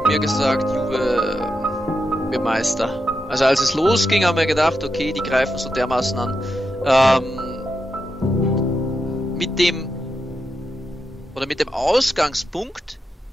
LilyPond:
<<
  \new Staff \with { instrumentName = "Upright piano" } { \time 4/4 \key e \phrygian \tempo 4 = 56 r16 aes''16 c''16 d''16 c''16 ees'''16 aes''16 ees'''16 aes''16 ees'''16 c''16 d''16 c''16 ees'''16 aes''16 ees'''16 | r16 e''16 b'16 c''16 b'16 e'''16 e''16 e'''16 e''16 e'''16 b'16 c''16 b'16 e'''16 e''16 e'''16 | r1 | }
  \new Staff \with { instrumentName = "Upright piano" } { \time 4/4 \key e \phrygian << { ees'''8 r2. r8 | e'''8 r2. r8 | <c, g, e g c' e'>1 | } \\ { \tuplet 3/2 { aes,8 c'4 } r4 \tuplet 3/2 { ees8 c'4 } r4 | \tuplet 3/2 { g,8 b4 } r4 \tuplet 3/2 { g,8 b4 } r4 | r1 | } >> }
>>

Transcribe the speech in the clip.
mir gesagt, Juve wird Meister. Also als es losging, haben wir gedacht, okay, die greifen so dermaßen an. Ähm, mit dem oder mit dem Ausgangspunkt,